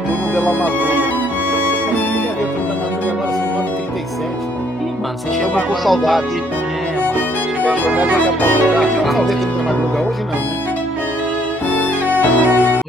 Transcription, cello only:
X:1
M:6/8
L:1/16
Q:3/8=94
K:E
V:1 name="Cello"
G,6 C4 B,2 | C6 A,4 C,2 | E,3 F, G,2 F,4 E,2 | B,,8- B,,2 z2 |
E3 D C2 B,2 C4 | D3 E F2 D2 G2 F2 | G3 F E2 D2 C2 E2 | B,8- B,2 z2 |
G3 F E2 D2 E4 | A3 G F2 E2 F4 |]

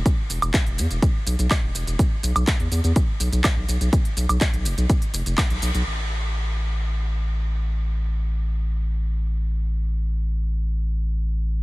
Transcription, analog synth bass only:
X:1
M:4/4
L:1/16
Q:1/4=124
K:Ephr
V:1 name="Analog synth bass" clef=bass
z2 E,,, E,,, z E,,, E,, E,,, z2 B,,, B,,, z E,,, E,,, E,,, | z2 B,,, B,,, z E,, E,, E,, z2 B,,, B,,, z B,,, B,,, B,,, | z2 B,,, B,,, z B,,, F,,, B,,, z2 F,,, F,,, z B,,, B,,, B,,, | A,,,16- |
A,,,16- | A,,,16 |]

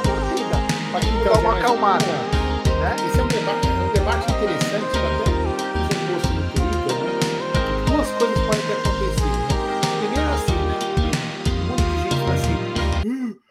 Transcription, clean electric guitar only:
X:1
M:4/4
L:1/16
Q:1/4=92
K:Eb
V:1 name="Clean electric guitar"
[CEB] z [CEB] [CEB] z2 [CEB] z3 [CEB] z3 [CEB] [CEB] | [CGB] z [CGB] [CGB] z2 [CGB] z3 [CGB] z3 [CGB] [CGB] | [CGB] z [CGB] [CGB] z2 [CGB] z3 [CGB] z3 [CEB] z | [CEB] z [CEB] [CEB] z2 [CEB] z3 [CEB] z [CEB] z2 [CEB] |
[B,FG] z [B,FG] [B,FG] z2 [B,FG] z3 [B,FG] z3 [B,FG] [B,FG] |]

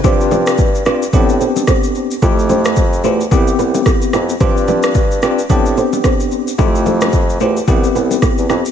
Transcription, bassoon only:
X:1
M:4/4
L:1/16
Q:"Swing 16ths" 1/4=110
K:C
V:1 name="Bassoon" clef=bass
G,,6 G,,2 A,,3 z4 z | F,,6 E,,2 C,,2 C,,2 z2 F,,2 | G,,6 G,,2 A,,3 z4 z | F,,6 E,,2 C,,2 C,,2 z E,, F,, z |]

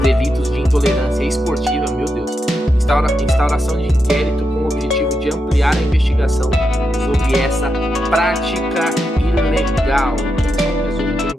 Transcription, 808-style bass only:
X:1
M:4/4
L:1/8
Q:1/4=148
K:Bm
V:1 name="808-style bass" clef=bass
B,,,3 B,,,4- B,,,- | B,,,3 z2 B,,, A,,,2 | B,,,3 B,,,4- B,,,- | B,,,3 B,,,2 B,,, B,,,2 |
A,,,3 A,,,4- A,,,- | A,,,3 z2 A,,, G,,,2 | E,,,3 E,,,4- E,,, |]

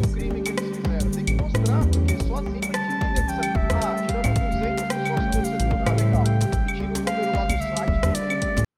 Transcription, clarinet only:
X:1
M:4/4
L:1/8
Q:"Swing 16ths" 1/4=111
K:none
V:1 name="Clarinet"
z8 | z2 a2 g e2 f- | f2 g2 f2 e g- | g z f2 e2 d2 |]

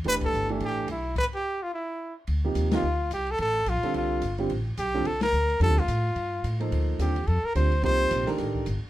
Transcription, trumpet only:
X:1
M:4/4
L:1/8
Q:"Swing" 1/4=216
K:Am
V:1 name="Trumpet"
B A2 z G2 E2 | B G2 F E3 z | [K:Dphr] z3 F3 G A | A2 F2 F3 z |
z2 G2 A B3 | A F6 z | z2 G2 A B c2 | c4 z4 |]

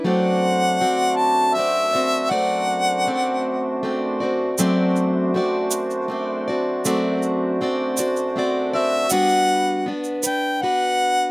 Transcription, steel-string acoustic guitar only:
X:1
M:3/4
L:1/8
Q:1/4=80
K:Dmix
V:1 name="Steel-string acoustic guitar"
[F,A,CFd]2 [A,CFd]2 [A,CFd] [CFd] | [F,A,CFd]2 [A,CFd]2 [A,CFd] [CFd] | [F,A,CFd]2 [A,CFd]2 [A,CFd] [CFd] | [F,A,CFd]2 [A,CFd] [CFd] [A,CFd] [CFd] |
[G,B,DFB]2 [B,DFB] [DB] [B,DFB]2 |]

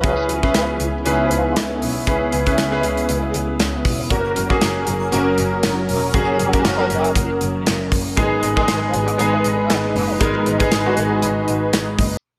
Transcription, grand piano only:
X:1
M:4/4
L:1/16
Q:"Swing 16ths" 1/4=118
K:C#dor
V:1 name="Grand piano"
[CEGB]2 z [CEGB]4 z [CDEGB]6 z2 | [CEGB]2 z [CEGB] z [CEGB]6 z4 z | [A,CFA]2 z [A,CFG]4 z [A,CFA]6 z2 | [A,CFG]2 z [A,CFA] z [A,CFA]6 z4 z |
[G,B,DG]2 z [G,B,DG]4 z [G,B,DG]6 z2 | [G,B,DA]2 z [G,B,DG] z [G,B,DF]6 z4 z |]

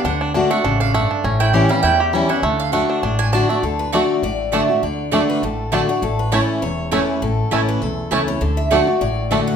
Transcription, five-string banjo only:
X:1
M:4/4
L:1/8
Q:"Swing" 1/4=201
K:D
V:1 name="Five-string banjo"
D D D A, D D A, D | C E G G, E G G, E | A,2 A, D D D D A, | z2 [A,D] z3 [A,D] z |
z2 [A,D] z3 [A,D] z | z2 [A,CE] z3 [A,CE] z | z2 [A,CE] z3 [A,CE] z | z2 [A,D] z3 [A,D] z |]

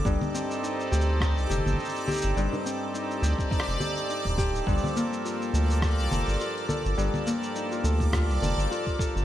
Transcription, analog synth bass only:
X:1
M:4/4
L:1/16
Q:"Swing 16ths" 1/4=104
K:Gm
V:1 name="Analog synth bass" clef=bass
G,,, z4 z D,,3 C,, F,,, G,,, z3 G,,, | G,,, z4 z D,, z2 F,,, z3 D,,,3 | G,,, z4 z D,,3 C,, F,,, G,,, z3 G,,, | G,,, z4 z D,,3 C,, F,,, G,,, z3 G,,, |]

